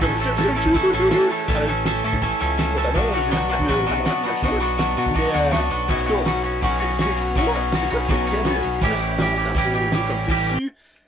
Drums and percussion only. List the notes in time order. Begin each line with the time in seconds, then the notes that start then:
0.01 kick, open hi-hat
0.38 snare, open hi-hat
0.66 kick
0.75 kick, open hi-hat
1.11 snare, open hi-hat
1.48 kick, open hi-hat
1.85 snare, open hi-hat
2.13 kick
2.22 kick, open hi-hat
2.59 snare, open hi-hat
2.96 kick, open hi-hat
3.32 snare, open hi-hat
3.60 kick
3.69 kick, open hi-hat
4.06 snare, open hi-hat
4.42 kick, open hi-hat
4.79 snare, open hi-hat
5.06 kick
5.15 kick, open hi-hat
5.53 snare, open hi-hat
5.89 kick, crash
6.07 ride
6.26 snare, ride
6.44 ride
6.62 kick, ride
6.81 ride
6.99 snare, ride
7.17 ride
7.35 kick, ride
7.54 ride
7.72 snare, ride
7.90 ride
8.09 kick, ride
8.27 ride
8.45 snare, ride
8.63 ride
8.81 kick, crash
9.00 ride
9.18 snare, ride
9.36 ride
9.54 kick, ride
9.73 ride
9.92 snare, ride
10.10 ride
10.28 kick, ride
10.46 ride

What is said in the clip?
comme, j'ai Frenché. elle a une petite, petite à là, j'ai dit sur, euh, sur mon, le show, là. Mais, euh, so, c'est, quoi, c'est quoi ce que t'aimes le plus dans, dans OD? Comme, c'est-tu